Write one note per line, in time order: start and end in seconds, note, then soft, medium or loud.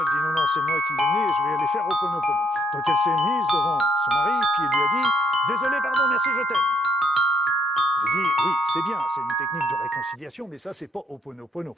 0.00 0.36 C#6 medium
0.00 0.40 D#6 medium
0.07 0.99 G6 medium
0.37 0.99 C#6 medium
0.68 0.99 C#7 medium
0.99 1.58 G#5 medium
0.99 1.28 C6 medium
1.29 2.56 C6 medium
1.59 2.22 G#5 medium
1.91 2.87 D#6 medium
2.23 2.86 G#5 medium
2.56 2.87 G#6 medium
2.87 3.47 G#5 medium
2.87 3.17 C6 medium
3.18 4.43 C6 medium
3.49 4.10 G#5 medium
3.49 3.82 D#6 medium
3.80 4.73 F6 medium
4.11 4.73 G#5 medium
4.11 4.41 D#6 medium
4.41 4.74 D#6 medium
4.41 4.73 G#6 medium
4.72 5.05 C6 medium
4.72 5.95 C7 medium
5.03 5.36 C#6 medium
5.03 5.95 F6 medium
5.33 5.93 C6 medium
5.64 6.56 G6 medium
5.94 6.55 C6 medium
5.94 6.58 F6 medium
6.24 6.55 C7 medium
6.55 7.15 C#6 medium
6.85 7.15 F6 medium
7.02 7.17 D#6 medium
7.16 7.75 C#6 medium
7.16 7.79 F6 medium
7.47 8.39 G#6 medium
7.76 8.23 C#6 medium
7.76 8.25 D#6 medium
8.07 8.38 C#7 medium
8.25 8.40 C#6 medium
8.38 8.99 A#5 medium
8.38 8.68 D#6 medium
8.69 9.61 D#6 medium
9.00 9.60 A#5 medium
9.30 9.61 G#6 medium
9.61 10.16 A#5 medium
9.92 10.16 A#6 medium